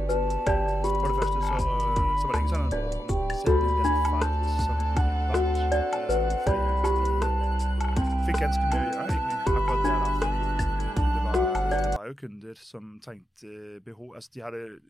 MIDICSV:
0, 0, Header, 1, 8, 480
1, 0, Start_track
1, 0, Key_signature, 1, "major"
1, 0, Tempo, 750000
1, 299, Time_signature, 4, 2, 24, 8
1, 7656, End_track
2, 0, Start_track
2, 0, Title_t, "Synth texture"
2, 0, Program_c, 0, 99
2, 2220, Note_on_c, 0, 90, 88
2, 7656, Note_off_c, 0, 90, 0
2, 7656, End_track
3, 0, Start_track
3, 0, Title_t, "Flute"
3, 0, Program_c, 1, 73
3, 56, Note_on_c, 1, 81, 103
3, 537, Note_on_c, 1, 83, 102
3, 546, Note_off_c, 1, 81, 0
3, 1013, Note_off_c, 1, 83, 0
3, 1017, Note_on_c, 1, 83, 106
3, 1712, Note_off_c, 1, 83, 0
3, 1984, Note_on_c, 1, 79, 80
3, 2205, Note_off_c, 1, 79, 0
3, 2222, Note_on_c, 1, 83, 99
3, 2701, Note_on_c, 1, 81, 95
3, 2710, Note_off_c, 1, 83, 0
3, 3181, Note_on_c, 1, 78, 90
3, 3191, Note_off_c, 1, 81, 0
3, 3894, Note_off_c, 1, 78, 0
3, 3898, Note_on_c, 1, 78, 84
3, 4141, Note_on_c, 1, 83, 100
3, 4151, Note_off_c, 1, 78, 0
3, 4620, Note_on_c, 1, 81, 95
3, 4630, Note_off_c, 1, 83, 0
3, 4935, Note_off_c, 1, 81, 0
3, 5098, Note_on_c, 1, 79, 105
3, 5793, Note_off_c, 1, 79, 0
3, 5818, Note_on_c, 1, 81, 98
3, 6059, Note_on_c, 1, 83, 108
3, 6068, Note_off_c, 1, 81, 0
3, 6534, Note_off_c, 1, 83, 0
3, 6538, Note_on_c, 1, 81, 96
3, 6993, Note_off_c, 1, 81, 0
3, 7020, Note_on_c, 1, 81, 101
3, 7243, Note_off_c, 1, 81, 0
3, 7258, Note_on_c, 1, 78, 99
3, 7656, Note_off_c, 1, 78, 0
3, 7656, End_track
4, 0, Start_track
4, 0, Title_t, "Toy piano"
4, 0, Program_c, 2, 8
4, 58, Note_on_c, 2, 71, 80
4, 288, Note_off_c, 2, 71, 0
4, 300, Note_on_c, 2, 74, 88
4, 448, Note_off_c, 2, 74, 0
4, 538, Note_on_c, 2, 67, 92
4, 768, Note_off_c, 2, 67, 0
4, 1741, Note_on_c, 2, 74, 73
4, 1969, Note_off_c, 2, 74, 0
4, 1980, Note_on_c, 2, 67, 76
4, 2209, Note_off_c, 2, 67, 0
4, 2218, Note_on_c, 2, 66, 85
4, 2368, Note_off_c, 2, 66, 0
4, 2460, Note_on_c, 2, 62, 90
4, 2689, Note_off_c, 2, 62, 0
4, 3417, Note_on_c, 2, 66, 69
4, 3647, Note_off_c, 2, 66, 0
4, 3658, Note_on_c, 2, 74, 104
4, 3888, Note_off_c, 2, 74, 0
4, 3898, Note_on_c, 2, 71, 80
4, 4128, Note_off_c, 2, 71, 0
4, 4140, Note_on_c, 2, 74, 89
4, 4288, Note_off_c, 2, 74, 0
4, 4375, Note_on_c, 2, 67, 98
4, 4606, Note_off_c, 2, 67, 0
4, 6058, Note_on_c, 2, 67, 91
4, 6208, Note_off_c, 2, 67, 0
4, 6300, Note_on_c, 2, 62, 94
4, 6529, Note_off_c, 2, 62, 0
4, 7261, Note_on_c, 2, 66, 73
4, 7489, Note_off_c, 2, 66, 0
4, 7497, Note_on_c, 2, 74, 103
4, 7656, Note_off_c, 2, 74, 0
4, 7656, End_track
5, 0, Start_track
5, 0, Title_t, "Ukulele"
5, 0, Program_c, 3, 24
5, 0, Note_on_c, 3, 62, 62
5, 0, Note_on_c, 3, 67, 88
5, 0, Note_on_c, 3, 71, 75
5, 56, Note_on_c, 3, 66, 64
5, 288, Note_off_c, 3, 67, 0
5, 292, Note_off_c, 3, 71, 0
5, 296, Note_on_c, 3, 67, 90
5, 300, Note_on_c, 3, 71, 72
5, 769, Note_off_c, 3, 71, 0
5, 777, Note_on_c, 3, 71, 63
5, 1255, Note_off_c, 3, 62, 0
5, 1258, Note_on_c, 3, 62, 71
5, 1735, Note_off_c, 3, 62, 0
5, 1738, Note_off_c, 3, 71, 0
5, 1738, Note_on_c, 3, 62, 63
5, 1739, Note_off_c, 3, 66, 0
5, 1741, Note_on_c, 3, 66, 64
5, 1745, Note_on_c, 3, 71, 66
5, 2214, Note_off_c, 3, 71, 0
5, 2217, Note_off_c, 3, 67, 0
5, 2217, Note_on_c, 3, 69, 86
5, 2219, Note_off_c, 3, 66, 0
5, 2221, Note_on_c, 3, 72, 72
5, 2454, Note_off_c, 3, 62, 0
5, 2456, Note_on_c, 3, 66, 65
5, 2697, Note_off_c, 3, 72, 0
5, 2697, Note_on_c, 3, 72, 63
5, 3176, Note_off_c, 3, 66, 0
5, 3178, Note_on_c, 3, 62, 70
5, 3649, Note_off_c, 3, 62, 0
5, 3656, Note_on_c, 3, 62, 60
5, 3660, Note_on_c, 3, 66, 66
5, 3676, Note_off_c, 3, 72, 0
5, 3890, Note_off_c, 3, 66, 0
5, 3898, Note_on_c, 3, 66, 67
5, 4137, Note_on_c, 3, 67, 85
5, 4138, Note_off_c, 3, 69, 0
5, 4141, Note_on_c, 3, 71, 75
5, 4191, Note_off_c, 3, 62, 0
5, 4192, Note_off_c, 3, 66, 0
5, 4378, Note_on_c, 3, 64, 63
5, 4618, Note_off_c, 3, 71, 0
5, 4618, Note_on_c, 3, 71, 71
5, 5095, Note_off_c, 3, 64, 0
5, 5098, Note_on_c, 3, 60, 73
5, 5570, Note_off_c, 3, 60, 0
5, 5578, Note_on_c, 3, 60, 68
5, 5580, Note_off_c, 3, 71, 0
5, 5582, Note_on_c, 3, 64, 68
5, 5586, Note_on_c, 3, 71, 74
5, 5811, Note_off_c, 3, 64, 0
5, 5819, Note_on_c, 3, 64, 63
5, 6059, Note_off_c, 3, 67, 0
5, 6062, Note_off_c, 3, 71, 0
5, 6062, Note_on_c, 3, 71, 72
5, 6112, Note_off_c, 3, 60, 0
5, 6113, Note_off_c, 3, 64, 0
5, 6297, Note_on_c, 3, 66, 65
5, 6529, Note_off_c, 3, 71, 0
5, 6537, Note_on_c, 3, 71, 72
5, 7018, Note_on_c, 3, 62, 70
5, 7495, Note_off_c, 3, 62, 0
5, 7497, Note_on_c, 3, 62, 69
5, 7498, Note_off_c, 3, 71, 0
5, 7499, Note_off_c, 3, 66, 0
5, 7502, Note_on_c, 3, 66, 64
5, 7506, Note_on_c, 3, 71, 71
5, 7656, Note_off_c, 3, 62, 0
5, 7656, Note_off_c, 3, 66, 0
5, 7656, Note_off_c, 3, 71, 0
5, 7656, End_track
6, 0, Start_track
6, 0, Title_t, "String quartet"
6, 0, Program_c, 4, 48
6, 0, Note_on_c, 4, 59, 75
6, 0, Note_on_c, 4, 74, 84
6, 2219, Note_off_c, 4, 59, 0
6, 2470, Note_on_c, 4, 69, 89
6, 2625, Note_on_c, 4, 60, 76
6, 4139, Note_on_c, 4, 55, 75
6, 4911, Note_off_c, 4, 74, 0
6, 4913, Note_off_c, 4, 69, 0
6, 5013, Note_on_c, 4, 76, 86
6, 6058, Note_off_c, 4, 60, 0
6, 6250, Note_on_c, 4, 62, 84
6, 7012, Note_off_c, 4, 76, 0
6, 7022, Note_on_c, 4, 78, 81
6, 7656, Note_off_c, 4, 55, 0
6, 7656, Note_off_c, 4, 62, 0
6, 7656, Note_off_c, 4, 78, 0
6, 7656, End_track
7, 0, Start_track
7, 0, Title_t, "Analog synth bass"
7, 0, Program_c, 5, 38
7, 0, Note_on_c, 5, 31, 95
7, 239, Note_off_c, 5, 31, 0
7, 297, Note_on_c, 5, 31, 98
7, 1439, Note_off_c, 5, 31, 0
7, 1497, Note_on_c, 5, 38, 97
7, 1735, Note_off_c, 5, 38, 0
7, 1739, Note_on_c, 5, 26, 81
7, 1905, Note_off_c, 5, 26, 0
7, 1978, Note_on_c, 5, 26, 84
7, 2145, Note_off_c, 5, 26, 0
7, 2218, Note_on_c, 5, 38, 90
7, 3718, Note_off_c, 5, 38, 0
7, 3897, Note_on_c, 5, 33, 93
7, 4065, Note_off_c, 5, 33, 0
7, 4137, Note_on_c, 5, 36, 101
7, 5638, Note_off_c, 5, 36, 0
7, 6058, Note_on_c, 5, 31, 97
7, 6960, Note_off_c, 5, 31, 0
7, 7017, Note_on_c, 5, 35, 85
7, 7318, Note_off_c, 5, 35, 0
7, 7390, Note_on_c, 5, 31, 93
7, 7656, Note_off_c, 5, 31, 0
7, 7656, End_track
8, 0, Start_track
8, 0, Title_t, "Drums"
8, 63, Note_on_c, 9, 82, 83
8, 127, Note_off_c, 9, 82, 0
8, 194, Note_on_c, 9, 42, 45
8, 197, Note_on_c, 9, 82, 32
8, 258, Note_off_c, 9, 42, 0
8, 261, Note_off_c, 9, 82, 0
8, 297, Note_on_c, 9, 36, 111
8, 298, Note_on_c, 9, 42, 58
8, 298, Note_on_c, 9, 77, 75
8, 302, Note_on_c, 9, 82, 42
8, 361, Note_off_c, 9, 36, 0
8, 362, Note_off_c, 9, 42, 0
8, 362, Note_off_c, 9, 77, 0
8, 366, Note_off_c, 9, 82, 0
8, 436, Note_on_c, 9, 82, 31
8, 500, Note_off_c, 9, 82, 0
8, 538, Note_on_c, 9, 42, 32
8, 541, Note_on_c, 9, 82, 77
8, 572, Note_off_c, 9, 42, 0
8, 572, Note_on_c, 9, 42, 26
8, 605, Note_off_c, 9, 82, 0
8, 607, Note_off_c, 9, 42, 0
8, 607, Note_on_c, 9, 42, 22
8, 640, Note_off_c, 9, 42, 0
8, 640, Note_on_c, 9, 42, 17
8, 673, Note_off_c, 9, 42, 0
8, 673, Note_on_c, 9, 42, 46
8, 677, Note_on_c, 9, 82, 31
8, 700, Note_off_c, 9, 42, 0
8, 700, Note_on_c, 9, 42, 11
8, 727, Note_off_c, 9, 42, 0
8, 727, Note_on_c, 9, 42, 10
8, 741, Note_off_c, 9, 82, 0
8, 753, Note_off_c, 9, 42, 0
8, 753, Note_on_c, 9, 42, 8
8, 780, Note_off_c, 9, 42, 0
8, 780, Note_on_c, 9, 37, 77
8, 780, Note_on_c, 9, 42, 58
8, 783, Note_on_c, 9, 82, 45
8, 844, Note_off_c, 9, 37, 0
8, 844, Note_off_c, 9, 42, 0
8, 847, Note_off_c, 9, 82, 0
8, 913, Note_on_c, 9, 77, 35
8, 916, Note_on_c, 9, 82, 29
8, 926, Note_off_c, 9, 77, 0
8, 926, Note_on_c, 9, 77, 37
8, 938, Note_off_c, 9, 77, 0
8, 938, Note_on_c, 9, 77, 45
8, 951, Note_off_c, 9, 77, 0
8, 951, Note_on_c, 9, 77, 49
8, 963, Note_off_c, 9, 77, 0
8, 963, Note_on_c, 9, 77, 54
8, 977, Note_off_c, 9, 77, 0
8, 977, Note_on_c, 9, 77, 59
8, 980, Note_off_c, 9, 82, 0
8, 991, Note_off_c, 9, 77, 0
8, 991, Note_on_c, 9, 77, 62
8, 1004, Note_off_c, 9, 77, 0
8, 1004, Note_on_c, 9, 77, 72
8, 1017, Note_on_c, 9, 36, 53
8, 1017, Note_on_c, 9, 42, 30
8, 1020, Note_on_c, 9, 82, 70
8, 1068, Note_off_c, 9, 77, 0
8, 1081, Note_off_c, 9, 36, 0
8, 1081, Note_off_c, 9, 42, 0
8, 1084, Note_off_c, 9, 82, 0
8, 1151, Note_on_c, 9, 42, 46
8, 1154, Note_on_c, 9, 82, 34
8, 1215, Note_off_c, 9, 42, 0
8, 1218, Note_off_c, 9, 82, 0
8, 1255, Note_on_c, 9, 42, 56
8, 1258, Note_on_c, 9, 36, 113
8, 1259, Note_on_c, 9, 82, 47
8, 1319, Note_off_c, 9, 42, 0
8, 1322, Note_off_c, 9, 36, 0
8, 1323, Note_off_c, 9, 82, 0
8, 1495, Note_on_c, 9, 37, 73
8, 1495, Note_on_c, 9, 42, 31
8, 1495, Note_on_c, 9, 77, 81
8, 1499, Note_on_c, 9, 82, 73
8, 1559, Note_off_c, 9, 37, 0
8, 1559, Note_off_c, 9, 42, 0
8, 1559, Note_off_c, 9, 77, 0
8, 1563, Note_off_c, 9, 82, 0
8, 1630, Note_on_c, 9, 42, 47
8, 1633, Note_on_c, 9, 82, 32
8, 1694, Note_off_c, 9, 42, 0
8, 1697, Note_off_c, 9, 82, 0
8, 1736, Note_on_c, 9, 42, 57
8, 1739, Note_on_c, 9, 82, 40
8, 1800, Note_off_c, 9, 42, 0
8, 1803, Note_off_c, 9, 82, 0
8, 1869, Note_on_c, 9, 42, 58
8, 1873, Note_on_c, 9, 82, 31
8, 1933, Note_off_c, 9, 42, 0
8, 1937, Note_off_c, 9, 82, 0
8, 1978, Note_on_c, 9, 36, 92
8, 1978, Note_on_c, 9, 82, 81
8, 2042, Note_off_c, 9, 36, 0
8, 2042, Note_off_c, 9, 82, 0
8, 2111, Note_on_c, 9, 42, 45
8, 2111, Note_on_c, 9, 77, 81
8, 2114, Note_on_c, 9, 82, 31
8, 2175, Note_off_c, 9, 42, 0
8, 2175, Note_off_c, 9, 77, 0
8, 2178, Note_off_c, 9, 82, 0
8, 2217, Note_on_c, 9, 42, 57
8, 2218, Note_on_c, 9, 36, 119
8, 2220, Note_on_c, 9, 82, 42
8, 2281, Note_off_c, 9, 42, 0
8, 2282, Note_off_c, 9, 36, 0
8, 2284, Note_off_c, 9, 82, 0
8, 2356, Note_on_c, 9, 82, 33
8, 2420, Note_off_c, 9, 82, 0
8, 2459, Note_on_c, 9, 82, 78
8, 2523, Note_off_c, 9, 82, 0
8, 2592, Note_on_c, 9, 42, 47
8, 2592, Note_on_c, 9, 77, 79
8, 2595, Note_on_c, 9, 82, 35
8, 2656, Note_off_c, 9, 42, 0
8, 2656, Note_off_c, 9, 77, 0
8, 2659, Note_off_c, 9, 82, 0
8, 2698, Note_on_c, 9, 37, 84
8, 2698, Note_on_c, 9, 42, 61
8, 2701, Note_on_c, 9, 82, 48
8, 2762, Note_off_c, 9, 37, 0
8, 2762, Note_off_c, 9, 42, 0
8, 2765, Note_off_c, 9, 82, 0
8, 2837, Note_on_c, 9, 82, 30
8, 2901, Note_off_c, 9, 82, 0
8, 2938, Note_on_c, 9, 36, 61
8, 2938, Note_on_c, 9, 42, 29
8, 2941, Note_on_c, 9, 82, 78
8, 3002, Note_off_c, 9, 36, 0
8, 3002, Note_off_c, 9, 42, 0
8, 3005, Note_off_c, 9, 82, 0
8, 3072, Note_on_c, 9, 42, 44
8, 3136, Note_off_c, 9, 42, 0
8, 3178, Note_on_c, 9, 36, 122
8, 3178, Note_on_c, 9, 42, 56
8, 3178, Note_on_c, 9, 77, 76
8, 3182, Note_on_c, 9, 82, 43
8, 3242, Note_off_c, 9, 36, 0
8, 3242, Note_off_c, 9, 42, 0
8, 3242, Note_off_c, 9, 77, 0
8, 3246, Note_off_c, 9, 82, 0
8, 3418, Note_on_c, 9, 37, 77
8, 3422, Note_on_c, 9, 82, 75
8, 3482, Note_off_c, 9, 37, 0
8, 3486, Note_off_c, 9, 82, 0
8, 3554, Note_on_c, 9, 42, 46
8, 3557, Note_on_c, 9, 82, 36
8, 3618, Note_off_c, 9, 42, 0
8, 3621, Note_off_c, 9, 82, 0
8, 3660, Note_on_c, 9, 42, 60
8, 3663, Note_on_c, 9, 82, 45
8, 3724, Note_off_c, 9, 42, 0
8, 3727, Note_off_c, 9, 82, 0
8, 3793, Note_on_c, 9, 42, 54
8, 3793, Note_on_c, 9, 77, 85
8, 3797, Note_on_c, 9, 82, 34
8, 3857, Note_off_c, 9, 42, 0
8, 3857, Note_off_c, 9, 77, 0
8, 3861, Note_off_c, 9, 82, 0
8, 3904, Note_on_c, 9, 82, 80
8, 3968, Note_off_c, 9, 82, 0
8, 4034, Note_on_c, 9, 42, 49
8, 4037, Note_on_c, 9, 82, 32
8, 4098, Note_off_c, 9, 42, 0
8, 4101, Note_off_c, 9, 82, 0
8, 4138, Note_on_c, 9, 36, 122
8, 4139, Note_on_c, 9, 42, 55
8, 4143, Note_on_c, 9, 82, 45
8, 4202, Note_off_c, 9, 36, 0
8, 4203, Note_off_c, 9, 42, 0
8, 4207, Note_off_c, 9, 82, 0
8, 4277, Note_on_c, 9, 82, 16
8, 4331, Note_off_c, 9, 82, 0
8, 4331, Note_on_c, 9, 82, 20
8, 4379, Note_on_c, 9, 77, 72
8, 4382, Note_off_c, 9, 82, 0
8, 4382, Note_on_c, 9, 82, 88
8, 4443, Note_off_c, 9, 77, 0
8, 4446, Note_off_c, 9, 82, 0
8, 4450, Note_on_c, 9, 82, 26
8, 4514, Note_off_c, 9, 82, 0
8, 4514, Note_on_c, 9, 42, 48
8, 4518, Note_on_c, 9, 82, 34
8, 4578, Note_off_c, 9, 42, 0
8, 4582, Note_off_c, 9, 82, 0
8, 4619, Note_on_c, 9, 37, 79
8, 4619, Note_on_c, 9, 42, 56
8, 4623, Note_on_c, 9, 82, 46
8, 4683, Note_off_c, 9, 37, 0
8, 4683, Note_off_c, 9, 42, 0
8, 4687, Note_off_c, 9, 82, 0
8, 4756, Note_on_c, 9, 82, 29
8, 4820, Note_off_c, 9, 82, 0
8, 4860, Note_on_c, 9, 42, 31
8, 4863, Note_on_c, 9, 82, 76
8, 4924, Note_off_c, 9, 42, 0
8, 4927, Note_off_c, 9, 82, 0
8, 4995, Note_on_c, 9, 42, 46
8, 4995, Note_on_c, 9, 77, 72
8, 4999, Note_on_c, 9, 82, 37
8, 5020, Note_off_c, 9, 77, 0
8, 5020, Note_on_c, 9, 77, 60
8, 5046, Note_off_c, 9, 77, 0
8, 5046, Note_on_c, 9, 77, 48
8, 5059, Note_off_c, 9, 42, 0
8, 5063, Note_off_c, 9, 82, 0
8, 5073, Note_off_c, 9, 77, 0
8, 5073, Note_on_c, 9, 77, 38
8, 5097, Note_off_c, 9, 77, 0
8, 5097, Note_on_c, 9, 42, 58
8, 5097, Note_on_c, 9, 77, 34
8, 5098, Note_on_c, 9, 36, 126
8, 5101, Note_on_c, 9, 82, 48
8, 5132, Note_off_c, 9, 77, 0
8, 5132, Note_on_c, 9, 77, 26
8, 5147, Note_off_c, 9, 82, 0
8, 5147, Note_on_c, 9, 82, 37
8, 5161, Note_off_c, 9, 42, 0
8, 5162, Note_off_c, 9, 36, 0
8, 5166, Note_off_c, 9, 77, 0
8, 5166, Note_on_c, 9, 77, 23
8, 5181, Note_off_c, 9, 82, 0
8, 5181, Note_on_c, 9, 82, 28
8, 5199, Note_off_c, 9, 77, 0
8, 5199, Note_on_c, 9, 77, 19
8, 5237, Note_off_c, 9, 82, 0
8, 5237, Note_on_c, 9, 82, 23
8, 5263, Note_off_c, 9, 77, 0
8, 5263, Note_off_c, 9, 82, 0
8, 5263, Note_on_c, 9, 82, 21
8, 5307, Note_off_c, 9, 82, 0
8, 5307, Note_on_c, 9, 82, 16
8, 5338, Note_on_c, 9, 37, 75
8, 5342, Note_off_c, 9, 82, 0
8, 5342, Note_on_c, 9, 82, 76
8, 5402, Note_off_c, 9, 37, 0
8, 5406, Note_off_c, 9, 82, 0
8, 5472, Note_on_c, 9, 42, 46
8, 5536, Note_off_c, 9, 42, 0
8, 5578, Note_on_c, 9, 42, 58
8, 5578, Note_on_c, 9, 77, 71
8, 5582, Note_on_c, 9, 82, 47
8, 5642, Note_off_c, 9, 42, 0
8, 5642, Note_off_c, 9, 77, 0
8, 5646, Note_off_c, 9, 82, 0
8, 5713, Note_on_c, 9, 42, 54
8, 5716, Note_on_c, 9, 82, 31
8, 5777, Note_off_c, 9, 42, 0
8, 5780, Note_off_c, 9, 82, 0
8, 5818, Note_on_c, 9, 36, 97
8, 5822, Note_on_c, 9, 82, 88
8, 5882, Note_off_c, 9, 36, 0
8, 5886, Note_off_c, 9, 82, 0
8, 5955, Note_on_c, 9, 42, 46
8, 5958, Note_on_c, 9, 82, 38
8, 6019, Note_off_c, 9, 42, 0
8, 6022, Note_off_c, 9, 82, 0
8, 6058, Note_on_c, 9, 36, 118
8, 6060, Note_on_c, 9, 42, 54
8, 6063, Note_on_c, 9, 82, 46
8, 6122, Note_off_c, 9, 36, 0
8, 6124, Note_off_c, 9, 42, 0
8, 6127, Note_off_c, 9, 82, 0
8, 6194, Note_on_c, 9, 77, 83
8, 6198, Note_on_c, 9, 82, 35
8, 6258, Note_off_c, 9, 77, 0
8, 6262, Note_off_c, 9, 82, 0
8, 6302, Note_on_c, 9, 82, 81
8, 6366, Note_off_c, 9, 82, 0
8, 6434, Note_on_c, 9, 42, 44
8, 6437, Note_on_c, 9, 82, 35
8, 6498, Note_off_c, 9, 42, 0
8, 6501, Note_off_c, 9, 82, 0
8, 6539, Note_on_c, 9, 37, 85
8, 6539, Note_on_c, 9, 42, 52
8, 6542, Note_on_c, 9, 82, 49
8, 6603, Note_off_c, 9, 37, 0
8, 6603, Note_off_c, 9, 42, 0
8, 6606, Note_off_c, 9, 82, 0
8, 6676, Note_on_c, 9, 82, 32
8, 6740, Note_off_c, 9, 82, 0
8, 6778, Note_on_c, 9, 36, 60
8, 6778, Note_on_c, 9, 42, 30
8, 6778, Note_on_c, 9, 77, 79
8, 6781, Note_on_c, 9, 82, 73
8, 6842, Note_off_c, 9, 36, 0
8, 6842, Note_off_c, 9, 42, 0
8, 6842, Note_off_c, 9, 77, 0
8, 6845, Note_off_c, 9, 82, 0
8, 6912, Note_on_c, 9, 42, 43
8, 6916, Note_on_c, 9, 82, 35
8, 6976, Note_off_c, 9, 42, 0
8, 6980, Note_off_c, 9, 82, 0
8, 7018, Note_on_c, 9, 36, 125
8, 7018, Note_on_c, 9, 42, 56
8, 7021, Note_on_c, 9, 82, 48
8, 7082, Note_off_c, 9, 36, 0
8, 7082, Note_off_c, 9, 42, 0
8, 7085, Note_off_c, 9, 82, 0
8, 7256, Note_on_c, 9, 37, 73
8, 7260, Note_on_c, 9, 82, 75
8, 7320, Note_off_c, 9, 37, 0
8, 7324, Note_off_c, 9, 82, 0
8, 7392, Note_on_c, 9, 42, 42
8, 7392, Note_on_c, 9, 77, 78
8, 7395, Note_on_c, 9, 82, 34
8, 7456, Note_off_c, 9, 42, 0
8, 7456, Note_off_c, 9, 77, 0
8, 7459, Note_off_c, 9, 82, 0
8, 7496, Note_on_c, 9, 42, 25
8, 7500, Note_on_c, 9, 82, 43
8, 7542, Note_off_c, 9, 42, 0
8, 7542, Note_on_c, 9, 42, 34
8, 7564, Note_off_c, 9, 82, 0
8, 7576, Note_off_c, 9, 42, 0
8, 7576, Note_on_c, 9, 42, 45
8, 7631, Note_off_c, 9, 42, 0
8, 7631, Note_on_c, 9, 42, 49
8, 7634, Note_on_c, 9, 82, 33
8, 7656, Note_off_c, 9, 42, 0
8, 7656, Note_off_c, 9, 82, 0
8, 7656, End_track
0, 0, End_of_file